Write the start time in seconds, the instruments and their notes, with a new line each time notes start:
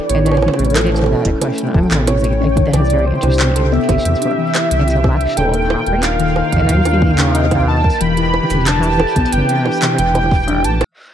Already playing: analog synth pad E4, synth texture G5
0.09 analog synth bass A1, analog synth pad A3 C#4, synth pluck B3, soft synth lead C#5, closed hi-hat
0.26 closed hi-hat, high bongo
0.32 high bongo
0.37 high bongo
0.42 high bongo
0.48 high bongo
0.54 high bongo
0.59 analog synth bass A1, synth pluck C#4, closed hi-hat
0.65 closed hi-hat
0.70 closed hi-hat
0.75 synth pluck E3, soft synth lead A4, clap, closed hi-hat
0.87 closed hi-hat
0.92 synth pluck E4, high bongo
0.94 high bongo
0.97 high bongo
0.99 high bongo
1.01 high bongo
1.04 high bongo
1.06 high bongo
1.25 analog synth bass E1, synth pluck E4, kick, closed hi-hat
1.41 synth pluck C#4, closed hi-hat, high bongo
1.58 closed hi-hat
1.74 analog synth bass E1, synth pluck A4, kick
1.91 analog synth bass A1, synth pluck B3, clap, closed hi-hat
2.07 soft synth lead C#5, closed hi-hat, high bongo
2.24 closed hi-hat
2.40 synth pluck C#4
2.57 synth pluck E3, kick, closed hi-hat
2.73 analog synth bass C2, analog synth pad C3 C4 G4, synth pluck E4, soft synth lead D5, closed hi-hat, high bongo
2.90 closed hi-hat
3.06 synth pluck E4, soft synth lead C5
3.23 analog synth bass C2, synth pluck D4, closed hi-hat, high bongo
3.39 clap
3.56 synth pluck A4, closed hi-hat
3.72 synth pluck B3, soft synth lead E5
3.89 analog synth bass G1, kick, closed hi-hat, high bongo
4.05 analog synth bass E2, closed hi-hat
4.21 synth pluck D4, closed hi-hat
4.38 synth pluck E3
4.54 synth pluck E4, clap, closed hi-hat, high bongo
4.71 analog synth bass C2, closed hi-hat
4.88 synth pluck E4, closed hi-hat
5.04 synth pluck D4, kick, high bongo
5.21 closed hi-hat
5.37 analog synth bass D#1, analog synth pad D#3 D#4 F4 A#4, synth pluck A4, soft synth lead G5, closed hi-hat
5.54 synth pluck A#3, closed hi-hat
5.70 high bongo
5.86 analog synth bass D#1, closed hi-hat
6.03 synth pluck D4, soft synth lead F5, clap, closed hi-hat
6.19 synth pluck D#3, closed hi-hat
6.36 synth pluck D#4, high bongo
6.52 analog synth bass A#1, kick, closed hi-hat
6.57 kick
6.61 kick
6.65 kick
6.69 analog synth bass D#2, synth pluck D#4, kick, closed hi-hat
6.73 kick
6.77 kick
6.81 synth pluck D4, kick
6.85 closed hi-hat, high bongo
7.02 synth pluck A#3, kick
7.18 synth pluck D#4, clap, closed hi-hat
7.35 synth pluck D#5, closed hi-hat
7.51 kick, closed hi-hat, high bongo
7.68 soft synth lead A5
7.84 synth pluck A#4, kick
8.01 analog synth bass E1, synth pluck E3, analog synth pad E3 E4 G4 B4, soft synth lead B5, closed hi-hat
8.17 synth pluck E4, closed hi-hat
8.34 high bongo
8.50 analog synth bass E1, synth pluck E4, closed hi-hat, cabasa
8.67 synth pluck D4, soft synth lead A5, clap, closed hi-hat
8.83 cabasa
8.99 synth pluck A4, high bongo
9.16 analog synth bass B1, synth pluck B3, kick, closed hi-hat
9.32 analog synth bass G1, soft synth lead G5, closed hi-hat
9.49 closed hi-hat
9.65 synth pluck D4, high bongo
9.82 synth pluck E3, clap, closed hi-hat
9.98 analog synth bass E1, synth pluck E4, soft synth lead G5, closed hi-hat
10.15 closed hi-hat, high bongo
10.31 synth pluck E4, kick
10.48 synth pluck D4, closed hi-hat
10.64 analog synth bass A1, analog synth pad A3 C#4, soft synth lead A5, closed hi-hat
10.81 synth pluck A4, closed hi-hat, high bongo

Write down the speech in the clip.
And then I think related to that, a question I'm holding is like, I think that has very interesting implications for intellectual property. And I'm thinking a lot about, okay, you have the container of something called a firm,